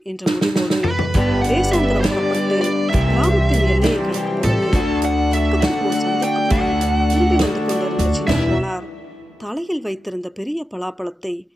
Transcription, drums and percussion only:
0, 0, Header, 1, 2, 480
1, 0, Start_track
1, 0, Key_signature, 1, "minor"
1, 0, Tempo, 595238
1, 922, Time_signature, 6, 3, 24, 8
1, 8875, End_track
2, 0, Start_track
2, 0, Title_t, "Drums"
2, 211, Note_on_c, 9, 38, 60
2, 292, Note_off_c, 9, 38, 0
2, 333, Note_on_c, 9, 38, 72
2, 414, Note_off_c, 9, 38, 0
2, 448, Note_on_c, 9, 38, 82
2, 529, Note_off_c, 9, 38, 0
2, 566, Note_on_c, 9, 38, 80
2, 647, Note_off_c, 9, 38, 0
2, 677, Note_on_c, 9, 45, 78
2, 758, Note_off_c, 9, 45, 0
2, 796, Note_on_c, 9, 45, 89
2, 877, Note_off_c, 9, 45, 0
2, 918, Note_on_c, 9, 42, 77
2, 924, Note_on_c, 9, 36, 108
2, 998, Note_off_c, 9, 42, 0
2, 1004, Note_off_c, 9, 36, 0
2, 1163, Note_on_c, 9, 42, 60
2, 1244, Note_off_c, 9, 42, 0
2, 1396, Note_on_c, 9, 42, 56
2, 1477, Note_off_c, 9, 42, 0
2, 1643, Note_on_c, 9, 42, 78
2, 1648, Note_on_c, 9, 38, 99
2, 1724, Note_off_c, 9, 42, 0
2, 1729, Note_off_c, 9, 38, 0
2, 1890, Note_on_c, 9, 42, 64
2, 1971, Note_off_c, 9, 42, 0
2, 2127, Note_on_c, 9, 42, 57
2, 2208, Note_off_c, 9, 42, 0
2, 2370, Note_on_c, 9, 36, 98
2, 2370, Note_on_c, 9, 42, 78
2, 2450, Note_off_c, 9, 42, 0
2, 2451, Note_off_c, 9, 36, 0
2, 2607, Note_on_c, 9, 42, 64
2, 2687, Note_off_c, 9, 42, 0
2, 2851, Note_on_c, 9, 42, 58
2, 2931, Note_off_c, 9, 42, 0
2, 3094, Note_on_c, 9, 42, 80
2, 3099, Note_on_c, 9, 38, 96
2, 3174, Note_off_c, 9, 42, 0
2, 3179, Note_off_c, 9, 38, 0
2, 3338, Note_on_c, 9, 42, 59
2, 3419, Note_off_c, 9, 42, 0
2, 3572, Note_on_c, 9, 42, 54
2, 3653, Note_off_c, 9, 42, 0
2, 3812, Note_on_c, 9, 36, 110
2, 3815, Note_on_c, 9, 42, 74
2, 3893, Note_off_c, 9, 36, 0
2, 3895, Note_off_c, 9, 42, 0
2, 4045, Note_on_c, 9, 42, 55
2, 4126, Note_off_c, 9, 42, 0
2, 4298, Note_on_c, 9, 42, 52
2, 4379, Note_off_c, 9, 42, 0
2, 4533, Note_on_c, 9, 42, 76
2, 4538, Note_on_c, 9, 38, 97
2, 4613, Note_off_c, 9, 42, 0
2, 4618, Note_off_c, 9, 38, 0
2, 4773, Note_on_c, 9, 42, 59
2, 4854, Note_off_c, 9, 42, 0
2, 5018, Note_on_c, 9, 42, 55
2, 5098, Note_off_c, 9, 42, 0
2, 5244, Note_on_c, 9, 42, 79
2, 5250, Note_on_c, 9, 36, 112
2, 5325, Note_off_c, 9, 42, 0
2, 5331, Note_off_c, 9, 36, 0
2, 5491, Note_on_c, 9, 42, 60
2, 5572, Note_off_c, 9, 42, 0
2, 5724, Note_on_c, 9, 42, 57
2, 5804, Note_off_c, 9, 42, 0
2, 5960, Note_on_c, 9, 42, 85
2, 5964, Note_on_c, 9, 38, 108
2, 6040, Note_off_c, 9, 42, 0
2, 6045, Note_off_c, 9, 38, 0
2, 6202, Note_on_c, 9, 42, 68
2, 6283, Note_off_c, 9, 42, 0
2, 6445, Note_on_c, 9, 42, 63
2, 6526, Note_off_c, 9, 42, 0
2, 6686, Note_on_c, 9, 43, 94
2, 6686, Note_on_c, 9, 49, 78
2, 6691, Note_on_c, 9, 38, 95
2, 6767, Note_off_c, 9, 43, 0
2, 6767, Note_off_c, 9, 49, 0
2, 6771, Note_off_c, 9, 38, 0
2, 8875, End_track
0, 0, End_of_file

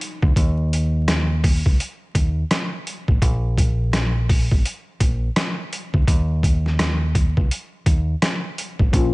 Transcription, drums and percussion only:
0, 0, Header, 1, 2, 480
1, 0, Start_track
1, 0, Key_signature, -5, "minor"
1, 0, Tempo, 714286
1, 243, Time_signature, 4, 2, 24, 8
1, 6136, End_track
2, 0, Start_track
2, 0, Title_t, "Drums"
2, 9, Note_on_c, 9, 42, 76
2, 76, Note_off_c, 9, 42, 0
2, 151, Note_on_c, 9, 36, 91
2, 218, Note_off_c, 9, 36, 0
2, 243, Note_on_c, 9, 36, 109
2, 247, Note_on_c, 9, 42, 96
2, 310, Note_off_c, 9, 36, 0
2, 314, Note_off_c, 9, 42, 0
2, 491, Note_on_c, 9, 42, 73
2, 558, Note_off_c, 9, 42, 0
2, 725, Note_on_c, 9, 37, 95
2, 726, Note_on_c, 9, 38, 123
2, 728, Note_on_c, 9, 42, 92
2, 792, Note_off_c, 9, 37, 0
2, 793, Note_off_c, 9, 38, 0
2, 795, Note_off_c, 9, 42, 0
2, 966, Note_on_c, 9, 36, 94
2, 968, Note_on_c, 9, 46, 52
2, 1034, Note_off_c, 9, 36, 0
2, 1035, Note_off_c, 9, 46, 0
2, 1115, Note_on_c, 9, 36, 84
2, 1182, Note_off_c, 9, 36, 0
2, 1211, Note_on_c, 9, 42, 86
2, 1278, Note_off_c, 9, 42, 0
2, 1444, Note_on_c, 9, 36, 93
2, 1446, Note_on_c, 9, 42, 77
2, 1511, Note_off_c, 9, 36, 0
2, 1513, Note_off_c, 9, 42, 0
2, 1685, Note_on_c, 9, 37, 86
2, 1686, Note_on_c, 9, 38, 103
2, 1686, Note_on_c, 9, 42, 81
2, 1752, Note_off_c, 9, 37, 0
2, 1753, Note_off_c, 9, 38, 0
2, 1753, Note_off_c, 9, 42, 0
2, 1928, Note_on_c, 9, 42, 76
2, 1995, Note_off_c, 9, 42, 0
2, 2071, Note_on_c, 9, 36, 90
2, 2138, Note_off_c, 9, 36, 0
2, 2163, Note_on_c, 9, 36, 112
2, 2165, Note_on_c, 9, 42, 100
2, 2230, Note_off_c, 9, 36, 0
2, 2232, Note_off_c, 9, 42, 0
2, 2403, Note_on_c, 9, 36, 99
2, 2408, Note_on_c, 9, 42, 71
2, 2470, Note_off_c, 9, 36, 0
2, 2475, Note_off_c, 9, 42, 0
2, 2642, Note_on_c, 9, 37, 99
2, 2643, Note_on_c, 9, 38, 127
2, 2645, Note_on_c, 9, 42, 93
2, 2709, Note_off_c, 9, 37, 0
2, 2710, Note_off_c, 9, 38, 0
2, 2712, Note_off_c, 9, 42, 0
2, 2885, Note_on_c, 9, 36, 94
2, 2886, Note_on_c, 9, 46, 52
2, 2953, Note_off_c, 9, 36, 0
2, 2953, Note_off_c, 9, 46, 0
2, 3034, Note_on_c, 9, 36, 85
2, 3101, Note_off_c, 9, 36, 0
2, 3128, Note_on_c, 9, 42, 89
2, 3195, Note_off_c, 9, 42, 0
2, 3363, Note_on_c, 9, 36, 92
2, 3364, Note_on_c, 9, 42, 78
2, 3430, Note_off_c, 9, 36, 0
2, 3431, Note_off_c, 9, 42, 0
2, 3603, Note_on_c, 9, 37, 85
2, 3604, Note_on_c, 9, 42, 83
2, 3605, Note_on_c, 9, 38, 110
2, 3671, Note_off_c, 9, 37, 0
2, 3671, Note_off_c, 9, 42, 0
2, 3672, Note_off_c, 9, 38, 0
2, 3848, Note_on_c, 9, 42, 76
2, 3915, Note_off_c, 9, 42, 0
2, 3990, Note_on_c, 9, 36, 89
2, 4057, Note_off_c, 9, 36, 0
2, 4082, Note_on_c, 9, 36, 113
2, 4085, Note_on_c, 9, 42, 100
2, 4149, Note_off_c, 9, 36, 0
2, 4152, Note_off_c, 9, 42, 0
2, 4322, Note_on_c, 9, 36, 103
2, 4329, Note_on_c, 9, 42, 72
2, 4390, Note_off_c, 9, 36, 0
2, 4396, Note_off_c, 9, 42, 0
2, 4476, Note_on_c, 9, 38, 36
2, 4543, Note_off_c, 9, 38, 0
2, 4564, Note_on_c, 9, 37, 99
2, 4565, Note_on_c, 9, 38, 121
2, 4567, Note_on_c, 9, 42, 91
2, 4631, Note_off_c, 9, 37, 0
2, 4632, Note_off_c, 9, 38, 0
2, 4634, Note_off_c, 9, 42, 0
2, 4805, Note_on_c, 9, 36, 95
2, 4806, Note_on_c, 9, 42, 73
2, 4872, Note_off_c, 9, 36, 0
2, 4874, Note_off_c, 9, 42, 0
2, 4953, Note_on_c, 9, 36, 86
2, 5020, Note_off_c, 9, 36, 0
2, 5049, Note_on_c, 9, 42, 90
2, 5116, Note_off_c, 9, 42, 0
2, 5282, Note_on_c, 9, 36, 91
2, 5284, Note_on_c, 9, 42, 74
2, 5349, Note_off_c, 9, 36, 0
2, 5351, Note_off_c, 9, 42, 0
2, 5524, Note_on_c, 9, 37, 86
2, 5525, Note_on_c, 9, 42, 80
2, 5526, Note_on_c, 9, 38, 110
2, 5592, Note_off_c, 9, 37, 0
2, 5592, Note_off_c, 9, 42, 0
2, 5593, Note_off_c, 9, 38, 0
2, 5768, Note_on_c, 9, 42, 78
2, 5835, Note_off_c, 9, 42, 0
2, 5910, Note_on_c, 9, 36, 88
2, 5977, Note_off_c, 9, 36, 0
2, 6002, Note_on_c, 9, 36, 115
2, 6005, Note_on_c, 9, 42, 97
2, 6069, Note_off_c, 9, 36, 0
2, 6072, Note_off_c, 9, 42, 0
2, 6136, End_track
0, 0, End_of_file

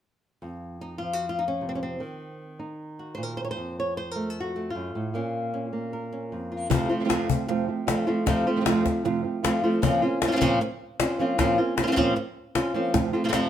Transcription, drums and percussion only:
0, 0, Header, 1, 2, 480
1, 0, Start_track
1, 0, Tempo, 390879
1, 526, Time_signature, 4, 2, 24, 8
1, 16571, End_track
2, 0, Start_track
2, 0, Title_t, "Cajon"
2, 8240, Note_on_c, 9, 36, 86
2, 8363, Note_off_c, 9, 36, 0
2, 8717, Note_on_c, 9, 38, 83
2, 8840, Note_off_c, 9, 38, 0
2, 8959, Note_on_c, 9, 36, 70
2, 9082, Note_off_c, 9, 36, 0
2, 9677, Note_on_c, 9, 38, 88
2, 9800, Note_off_c, 9, 38, 0
2, 9914, Note_on_c, 9, 38, 28
2, 10037, Note_off_c, 9, 38, 0
2, 10154, Note_on_c, 9, 36, 86
2, 10154, Note_on_c, 9, 38, 27
2, 10277, Note_off_c, 9, 36, 0
2, 10277, Note_off_c, 9, 38, 0
2, 10634, Note_on_c, 9, 38, 92
2, 10757, Note_off_c, 9, 38, 0
2, 10874, Note_on_c, 9, 36, 68
2, 10874, Note_on_c, 9, 38, 26
2, 10997, Note_off_c, 9, 36, 0
2, 10997, Note_off_c, 9, 38, 0
2, 11598, Note_on_c, 9, 38, 92
2, 11721, Note_off_c, 9, 38, 0
2, 12072, Note_on_c, 9, 36, 85
2, 12194, Note_off_c, 9, 36, 0
2, 12547, Note_on_c, 9, 38, 91
2, 12670, Note_off_c, 9, 38, 0
2, 12790, Note_on_c, 9, 36, 68
2, 12912, Note_off_c, 9, 36, 0
2, 13503, Note_on_c, 9, 38, 85
2, 13626, Note_off_c, 9, 38, 0
2, 13985, Note_on_c, 9, 36, 88
2, 13985, Note_on_c, 9, 38, 26
2, 14108, Note_off_c, 9, 36, 0
2, 14108, Note_off_c, 9, 38, 0
2, 14462, Note_on_c, 9, 38, 90
2, 14584, Note_off_c, 9, 38, 0
2, 14699, Note_on_c, 9, 36, 63
2, 14699, Note_on_c, 9, 38, 26
2, 14822, Note_off_c, 9, 36, 0
2, 14822, Note_off_c, 9, 38, 0
2, 15415, Note_on_c, 9, 38, 83
2, 15537, Note_off_c, 9, 38, 0
2, 15656, Note_on_c, 9, 38, 27
2, 15779, Note_off_c, 9, 38, 0
2, 15892, Note_on_c, 9, 36, 81
2, 15892, Note_on_c, 9, 38, 26
2, 16015, Note_off_c, 9, 36, 0
2, 16015, Note_off_c, 9, 38, 0
2, 16366, Note_on_c, 9, 38, 86
2, 16489, Note_off_c, 9, 38, 0
2, 16571, End_track
0, 0, End_of_file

